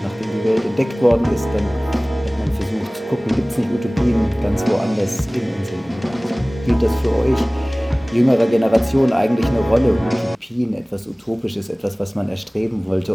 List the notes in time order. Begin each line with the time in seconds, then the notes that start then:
Already playing: A#2 G#3 A#3 C#4 E4 F#4 G#4 A#4
0.23 ride
0.45 snare
0.57 snare, ride
0.90 ride
1.11 kick
1.23 C#2 B3 D#4 E4, kick, ride
1.28 G#4
1.58 ride
1.75 B3 D#4
1.81 E4 G#4
1.93 snare, ride
2.27 ride
2.47 kick
2.61 ride
2.82 snare
2.95 ride
3.29 C#2, snare, ride
3.50 snare
3.63 ride
3.96 C#2 A#3 C#4 E4, kick, ride
4.01 G#4
4.31 ride
4.48 A#3 C#4
4.52 A#2 E4
4.57 F#4
4.66 snare, open hi-hat
4.99 ride
5.19 kick
5.34 ride
5.68 ride
5.89 snare
6.02 snare, ride
6.12 snare, ride
6.22 snare, ride
6.29 snare, ride
6.36 C#2, ride
6.69 C#2 B3 C#4 D#4 E4 C#5, kick, ride
6.73 G#4
7.04 ride
7.21 B3 D#4
7.27 E4 G#4
7.38 snare, ride
7.73 ride
7.92 kick
8.07 ride
8.29 snare
8.40 ride
8.75 C#2, snare, ride
8.96 snare
9.08 ride
9.42 C#2 A#3 C#4 E4, kick, ride
9.46 G#4
9.76 ride
9.94 A#2 A#3 C#4
10.00 E4 F#4
10.11 snare, open hi-hat